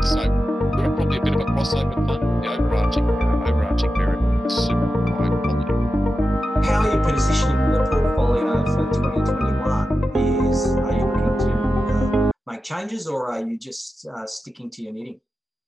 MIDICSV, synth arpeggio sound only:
0, 0, Header, 1, 2, 480
1, 0, Start_track
1, 0, Tempo, 495868
1, 226, Time_signature, 4, 2, 24, 8
1, 11919, End_track
2, 0, Start_track
2, 0, Title_t, "Synth arpeggio sound"
2, 0, Program_c, 0, 84
2, 106, Note_on_c, 0, 63, 90
2, 212, Note_off_c, 0, 63, 0
2, 466, Note_on_c, 0, 63, 87
2, 572, Note_off_c, 0, 63, 0
2, 587, Note_on_c, 0, 70, 79
2, 693, Note_off_c, 0, 70, 0
2, 707, Note_on_c, 0, 87, 83
2, 813, Note_off_c, 0, 87, 0
2, 827, Note_on_c, 0, 63, 83
2, 933, Note_off_c, 0, 63, 0
2, 947, Note_on_c, 0, 70, 76
2, 1053, Note_off_c, 0, 70, 0
2, 1067, Note_on_c, 0, 87, 78
2, 1173, Note_off_c, 0, 87, 0
2, 1186, Note_on_c, 0, 63, 82
2, 1292, Note_off_c, 0, 63, 0
2, 1306, Note_on_c, 0, 70, 78
2, 1412, Note_off_c, 0, 70, 0
2, 1426, Note_on_c, 0, 87, 83
2, 1532, Note_off_c, 0, 87, 0
2, 1666, Note_on_c, 0, 70, 76
2, 1772, Note_off_c, 0, 70, 0
2, 1906, Note_on_c, 0, 63, 87
2, 2012, Note_off_c, 0, 63, 0
2, 2026, Note_on_c, 0, 70, 79
2, 2132, Note_off_c, 0, 70, 0
2, 2146, Note_on_c, 0, 62, 90
2, 2252, Note_off_c, 0, 62, 0
2, 2385, Note_on_c, 0, 86, 82
2, 2492, Note_off_c, 0, 86, 0
2, 2505, Note_on_c, 0, 62, 87
2, 2612, Note_off_c, 0, 62, 0
2, 2626, Note_on_c, 0, 70, 81
2, 2732, Note_off_c, 0, 70, 0
2, 2745, Note_on_c, 0, 86, 80
2, 2852, Note_off_c, 0, 86, 0
2, 2866, Note_on_c, 0, 62, 87
2, 2972, Note_off_c, 0, 62, 0
2, 2986, Note_on_c, 0, 70, 74
2, 3092, Note_off_c, 0, 70, 0
2, 3105, Note_on_c, 0, 86, 80
2, 3212, Note_off_c, 0, 86, 0
2, 3226, Note_on_c, 0, 62, 88
2, 3332, Note_off_c, 0, 62, 0
2, 3346, Note_on_c, 0, 70, 78
2, 3452, Note_off_c, 0, 70, 0
2, 3586, Note_on_c, 0, 62, 87
2, 3692, Note_off_c, 0, 62, 0
2, 3707, Note_on_c, 0, 70, 73
2, 3812, Note_off_c, 0, 70, 0
2, 3826, Note_on_c, 0, 86, 82
2, 3932, Note_off_c, 0, 86, 0
2, 3946, Note_on_c, 0, 62, 87
2, 4052, Note_off_c, 0, 62, 0
2, 4306, Note_on_c, 0, 62, 89
2, 4412, Note_off_c, 0, 62, 0
2, 4426, Note_on_c, 0, 70, 80
2, 4532, Note_off_c, 0, 70, 0
2, 4546, Note_on_c, 0, 86, 82
2, 4652, Note_off_c, 0, 86, 0
2, 4666, Note_on_c, 0, 62, 89
2, 4772, Note_off_c, 0, 62, 0
2, 4787, Note_on_c, 0, 70, 76
2, 4893, Note_off_c, 0, 70, 0
2, 4906, Note_on_c, 0, 86, 82
2, 5012, Note_off_c, 0, 86, 0
2, 5026, Note_on_c, 0, 62, 85
2, 5132, Note_off_c, 0, 62, 0
2, 5147, Note_on_c, 0, 70, 80
2, 5253, Note_off_c, 0, 70, 0
2, 5266, Note_on_c, 0, 86, 84
2, 5372, Note_off_c, 0, 86, 0
2, 5506, Note_on_c, 0, 70, 75
2, 5612, Note_off_c, 0, 70, 0
2, 5746, Note_on_c, 0, 62, 88
2, 5852, Note_off_c, 0, 62, 0
2, 5866, Note_on_c, 0, 70, 81
2, 5972, Note_off_c, 0, 70, 0
2, 5986, Note_on_c, 0, 63, 87
2, 6092, Note_off_c, 0, 63, 0
2, 6225, Note_on_c, 0, 87, 83
2, 6332, Note_off_c, 0, 87, 0
2, 6345, Note_on_c, 0, 63, 89
2, 6452, Note_off_c, 0, 63, 0
2, 6465, Note_on_c, 0, 72, 82
2, 6572, Note_off_c, 0, 72, 0
2, 6585, Note_on_c, 0, 87, 79
2, 6692, Note_off_c, 0, 87, 0
2, 6706, Note_on_c, 0, 63, 83
2, 6812, Note_off_c, 0, 63, 0
2, 6826, Note_on_c, 0, 72, 76
2, 6932, Note_off_c, 0, 72, 0
2, 6945, Note_on_c, 0, 87, 81
2, 7051, Note_off_c, 0, 87, 0
2, 7064, Note_on_c, 0, 63, 89
2, 7171, Note_off_c, 0, 63, 0
2, 7185, Note_on_c, 0, 72, 82
2, 7292, Note_off_c, 0, 72, 0
2, 7425, Note_on_c, 0, 63, 87
2, 7532, Note_off_c, 0, 63, 0
2, 7545, Note_on_c, 0, 72, 76
2, 7652, Note_off_c, 0, 72, 0
2, 7665, Note_on_c, 0, 87, 84
2, 7772, Note_off_c, 0, 87, 0
2, 7786, Note_on_c, 0, 63, 90
2, 7892, Note_off_c, 0, 63, 0
2, 8145, Note_on_c, 0, 63, 86
2, 8252, Note_off_c, 0, 63, 0
2, 8265, Note_on_c, 0, 70, 76
2, 8372, Note_off_c, 0, 70, 0
2, 8386, Note_on_c, 0, 87, 82
2, 8492, Note_off_c, 0, 87, 0
2, 8506, Note_on_c, 0, 63, 85
2, 8612, Note_off_c, 0, 63, 0
2, 8626, Note_on_c, 0, 70, 74
2, 8732, Note_off_c, 0, 70, 0
2, 8745, Note_on_c, 0, 87, 77
2, 8852, Note_off_c, 0, 87, 0
2, 8866, Note_on_c, 0, 63, 84
2, 8972, Note_off_c, 0, 63, 0
2, 8986, Note_on_c, 0, 72, 77
2, 9092, Note_off_c, 0, 72, 0
2, 9106, Note_on_c, 0, 87, 84
2, 9212, Note_off_c, 0, 87, 0
2, 9346, Note_on_c, 0, 72, 76
2, 9452, Note_off_c, 0, 72, 0
2, 9586, Note_on_c, 0, 63, 89
2, 9692, Note_off_c, 0, 63, 0
2, 9706, Note_on_c, 0, 72, 81
2, 9812, Note_off_c, 0, 72, 0
2, 9826, Note_on_c, 0, 60, 90
2, 9932, Note_off_c, 0, 60, 0
2, 10066, Note_on_c, 0, 72, 85
2, 10172, Note_off_c, 0, 72, 0
2, 10186, Note_on_c, 0, 60, 91
2, 10292, Note_off_c, 0, 60, 0
2, 10307, Note_on_c, 0, 67, 81
2, 10413, Note_off_c, 0, 67, 0
2, 10427, Note_on_c, 0, 72, 83
2, 10533, Note_off_c, 0, 72, 0
2, 10547, Note_on_c, 0, 60, 86
2, 10653, Note_off_c, 0, 60, 0
2, 10667, Note_on_c, 0, 67, 76
2, 10773, Note_off_c, 0, 67, 0
2, 10787, Note_on_c, 0, 72, 82
2, 10892, Note_off_c, 0, 72, 0
2, 10907, Note_on_c, 0, 60, 90
2, 11013, Note_off_c, 0, 60, 0
2, 11026, Note_on_c, 0, 67, 82
2, 11132, Note_off_c, 0, 67, 0
2, 11266, Note_on_c, 0, 60, 88
2, 11372, Note_off_c, 0, 60, 0
2, 11387, Note_on_c, 0, 67, 74
2, 11493, Note_off_c, 0, 67, 0
2, 11507, Note_on_c, 0, 72, 83
2, 11613, Note_off_c, 0, 72, 0
2, 11627, Note_on_c, 0, 60, 90
2, 11733, Note_off_c, 0, 60, 0
2, 11919, End_track
0, 0, End_of_file